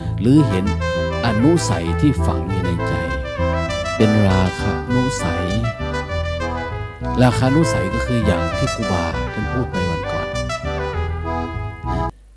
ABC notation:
X:1
M:4/4
L:1/8
Q:1/4=198
K:Am
V:1 name="Trumpet"
z3 G A c2 d | c A G G A2 z2 | A B c2 c d c e | d e d2 B G2 z |
B2 d2 d e d B | d d c B ^G2 z2 | A B c2 c d c e | d e d2 B G2 z |
B2 d2 d e d B | ^G G6 z |]
V:2 name="Accordion"
z2 [CEA] z3 [CEG] z | z2 [CEB] z3 [CEG] z | z2 [CEA] z3 [CEc] z | z2 [B,DG] z3 [B,DG] z |
z2 [B,DG] z3 [B,DG] z | z2 [B,E^G] z3 [B,EB] z | z2 [CEA] z3 [CEc] z | z2 [B,DG] z3 [B,DG] z |
z2 [B,DG] z3 [B,DG] z | z2 [B,E^G] z3 [B,EG] z |]
V:3 name="Fingered electric bass" clef=bass
A,,,4 E,,2 E,,2 | A,,,4 E,,2 E,,2 | A,,,4 C,, z E,,2 | G,,,4 B,,, z D,,2 |
G,,,4 B,,, z D,,2 | E,,,4 ^G,,, z B,,,2 | A,,,4 C,, z E,,2 | G,,,4 B,,, z D,,2 |
G,,,4 B,,, z D,,2 | E,,,4 ^G,,, z B,,,2 |]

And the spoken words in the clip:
หรือเห็นอนุสัยที่ฝังอยู่ในใจเป็นราคะนุสัยราคานุสัยก็คืออย่างที่ครูบาท่านพูดไปวันก่อนนะ